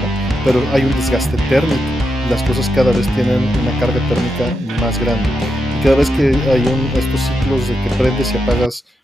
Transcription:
Already playing: picked electric bass G1, distorted electric guitar G2 G3
0.16 crash
0.29 picked electric bass D1, distorted electric guitar D2 D3, kick
0.34 snare
0.46 snare, crash
0.78 crash
0.91 picked electric bass C2, distorted electric guitar C3 C4, kick
1.08 kick, crash
1.23 picked electric bass D1, distorted electric guitar D2
1.38 picked electric bass D1, distorted electric guitar D2 D3, kick, crash
1.69 snare, crash
2.00 picked electric bass C2, distorted electric guitar C3 C4, kick, crash
2.31 crash
2.46 picked electric bass G1, distorted electric guitar G2 G3, kick
2.62 crash
2.80 snare
2.93 snare, crash
3.08 picked electric bass G#1, distorted electric guitar G#2 G#3, kick
3.24 crash
3.54 picked electric bass D1, distorted electric guitar D2 D3, kick, crash
3.85 crash
4.15 picked electric bass F1, distorted electric guitar F2 F3, snare, crash
4.47 muted distorted electric guitar stroke, muted picked electric bass stroke, crash
4.78 picked electric bass G1, distorted electric guitar G2 G3, kick, crash
5.09 crash
5.24 picked electric bass D1, distorted electric guitar D2 D3, kick
5.40 snare, crash
5.71 crash
5.87 picked electric bass C2, distorted electric guitar C3 C4, kick
6.02 kick, crash
6.18 picked electric bass D1, distorted electric guitar D2
6.33 picked electric bass D1, distorted electric guitar D2 D3, kick, crash
6.64 snare, crash
6.95 picked electric bass C2, distorted electric guitar C3 C4, kick, crash
7.26 crash
7.42 picked electric bass G1, distorted electric guitar G2 G3, kick
7.57 crash
7.89 snare, crash
8.04 picked electric bass G#1, distorted electric guitar G#2 G#3, kick
8.20 crash
8.51 picked electric bass D1, distorted electric guitar D2 D3, kick, crash

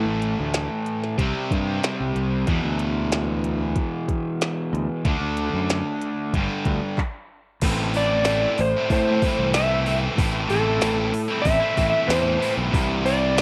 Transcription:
Already playing: overdriven electric guitar A2 E3 A3
0.06 fingered electric bass A1
0.22 closed hi-hat
0.39 fingered electric bass D2
0.54 snare, closed hi-hat
0.86 closed hi-hat
1.04 snare
1.18 fingered electric bass C2, overdriven electric guitar C3 G3 C4, kick, closed hi-hat
1.51 fingered electric bass G2, kick, closed hi-hat
1.84 snare, closed hi-hat
2.00 fingered electric bass C2
2.16 fingered electric bass C2, closed hi-hat
2.46 overdriven electric guitar E2 B2 E3, fingered electric bass E2, kick, closed hi-hat
2.64 fingered electric bass D2
2.79 closed hi-hat
3.12 snare, closed hi-hat
3.44 closed hi-hat
3.76 kick, closed hi-hat
4.08 kick, closed hi-hat
4.41 snare, closed hi-hat
4.73 fingered electric bass D2, closed hi-hat
5.05 fingered electric bass D2, overdriven electric guitar D3 A3 D4, kick, closed hi-hat
5.20 fingered electric bass D2
5.37 closed hi-hat
5.53 fingered electric bass F#2
5.70 snare, closed hi-hat
6.02 closed hi-hat
6.33 fingered electric bass G1, overdriven electric guitar G2 D3, kick, closed hi-hat
6.38 overdriven electric guitar G3
6.65 fingered electric bass D2, kick, closed hi-hat
6.98 kick, clap
7.62 fingered electric bass A1, overdriven electric guitar A2 E3 A3 C4, kick, open hi-hat, crash
7.66 overdriven electric guitar E4
7.94 overdriven electric guitar E3 A3 C4 E4, electric slide guitar D5, open hi-hat
8.24 overdriven electric guitar A2 E3 A3, snare, open hi-hat
8.29 overdriven electric guitar C4 E4
8.42 overdriven electric guitar A3 C4 E4
8.58 fingered electric bass A1, electric slide guitar C5, muted overdriven electric guitar stroke, open hi-hat
8.76 overdriven electric guitar A3 C4 E4
8.90 fingered electric bass A2, electric slide guitar C5, kick, open hi-hat
9.07 overdriven electric guitar A3 C4 E4
9.22 overdriven electric guitar E3 A3 C4, kick, open hi-hat
9.27 overdriven electric guitar E4
9.39 fingered electric bass C2
9.54 overdriven electric guitar A2 E3 A3 C4, electric slide guitar E5, snare, open hi-hat
9.58 overdriven electric guitar E4
9.71 overdriven electric guitar A3 C4 E4
9.86 overdriven electric guitar E3 A3 C4 E4, open hi-hat
10.16 fingered electric bass A1, overdriven electric guitar A2 E3 A3 C4 E4, kick, open hi-hat
10.48 fingered electric bass A1, overdriven electric guitar E3 A3 C4 E4, electric slide guitar A4, open hi-hat
10.80 fingered electric bass A1, overdriven electric guitar A2 E3 A3 C4 E4, snare, open hi-hat
10.97 overdriven electric guitar A3 C4 E4
11.13 muted overdriven electric guitar stroke, open hi-hat
11.28 overdriven electric guitar A3 C4 E4
11.42 fingered electric bass A1, electric slide guitar E5, kick, open hi-hat
11.60 overdriven electric guitar A3 C4 E4
11.76 fingered electric bass A1, overdriven electric guitar E3 A3 C4 E4, kick, open hi-hat
11.90 electric slide guitar E5
12.07 fingered electric bass E2, overdriven electric guitar A2 E3 A3 C4 E4, electric slide guitar C5, snare, open hi-hat
12.23 overdriven electric guitar A3 C4 E4
12.39 overdriven electric guitar E3 A3 C4 E4, open hi-hat
12.57 fingered electric bass B1
12.71 fingered electric bass C2, overdriven electric guitar C3 E3 G3 C4 E4, kick, open hi-hat
13.03 overdriven electric guitar E3 G3 C4 E4, electric slide guitar D5, open hi-hat
13.35 overdriven electric guitar C3 E3 G3 C4, snare, open hi-hat

